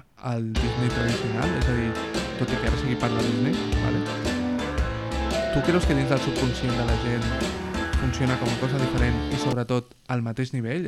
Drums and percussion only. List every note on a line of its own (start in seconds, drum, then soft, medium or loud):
0.56 kick loud
0.56 snare soft
0.56 ride medium
0.90 snare soft
0.90 ride medium
1.08 snare loud
1.08 ride medium
1.42 snare soft
1.42 ride medium
1.61 kick loud
1.61 snare soft
1.61 ride medium
1.95 snare soft
1.95 ride medium
2.14 snare loud
2.14 ride medium
2.48 snare soft
2.48 ride medium
2.67 kick medium
2.67 snare soft
2.67 ride medium
3.00 snare soft
3.00 ride medium
3.19 snare loud
3.19 ride medium
3.53 snare soft
3.53 ride medium
3.72 kick loud
3.72 snare soft
3.72 ride medium
4.06 snare soft
4.06 ride medium
4.24 snare loud
4.24 ride medium
4.59 snare soft
4.59 ride medium
4.78 kick loud
4.78 ride medium
5.11 snare soft
5.11 ride medium
5.30 snare medium
5.30 ride medium
5.64 snare soft
5.64 ride medium
5.83 kick loud
5.83 ride medium
6.17 snare soft
6.17 ride medium
6.36 snare loud
6.36 ride medium
6.69 snare soft
6.69 ride medium
6.88 kick loud
6.88 snare soft
6.88 ride medium
7.22 snare soft
7.22 ride medium
7.40 snare loud
7.40 ride medium
7.74 snare soft
7.74 ride medium
7.93 kick loud
7.93 ride medium
8.27 snare soft
8.27 ride medium
8.45 snare loud
8.45 ride medium
8.79 snare soft
8.79 ride medium
8.97 kick medium
8.97 ride medium
9.31 snare soft
9.31 ride medium